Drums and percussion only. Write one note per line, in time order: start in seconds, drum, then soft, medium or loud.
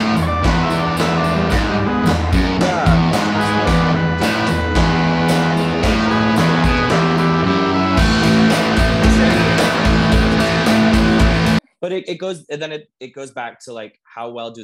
0.17 tambourine medium
0.44 kick loud
0.44 snare loud
0.44 crash medium
0.70 tambourine medium
0.97 snare loud
0.97 tambourine loud
0.97 crash medium
1.24 tambourine medium
1.50 kick loud
1.50 snare loud
1.50 tambourine medium
1.50 crash medium
2.06 snare loud
2.06 tambourine medium
2.06 crash medium
2.32 kick loud
2.32 tambourine medium
2.61 snare loud
2.61 crash medium
2.86 kick loud
2.86 tambourine medium
3.13 snare loud
3.13 tambourine loud
3.13 crash medium
3.41 tambourine medium
3.67 kick loud
3.67 snare loud
3.67 tambourine medium
3.67 crash medium
4.21 snare loud
4.21 tambourine loud
4.21 crash medium
4.49 tambourine medium
4.75 kick loud
4.75 snare loud
4.75 crash medium
5.28 snare loud
5.28 tambourine loud
5.28 crash medium
5.57 tambourine medium
5.83 kick medium
5.83 snare loud
5.83 tambourine medium
5.83 crash medium
6.11 tambourine soft
6.36 snare medium
6.36 tambourine loud
6.36 crash medium
6.64 kick loud
6.64 tambourine medium
6.90 snare loud
6.90 crash medium
7.18 tambourine medium
7.97 kick loud
7.97 crash loud
7.97 tambourine medium
8.23 ride medium
8.23 tambourine medium
8.50 snare loud
8.50 ride medium
8.50 tambourine loud
8.77 kick medium
8.77 ride medium
8.77 tambourine medium
8.92 tambourine soft
9.03 kick loud
9.03 ride loud
9.20 tambourine soft
9.30 ride medium
9.30 tambourine medium
9.47 tambourine soft
9.58 snare loud
9.58 ride loud
9.58 tambourine loud
9.85 kick medium
9.85 ride medium
9.85 tambourine soft
10.00 tambourine soft
10.12 kick loud
10.12 ride loud
10.12 tambourine medium
10.40 ride medium
10.40 tambourine medium
10.66 snare medium
10.66 ride medium
10.66 tambourine medium
10.93 kick medium
10.93 ride medium
10.93 tambourine medium
11.08 tambourine soft
11.19 kick loud
11.19 ride loud
11.35 tambourine soft
11.46 ride medium
11.46 tambourine medium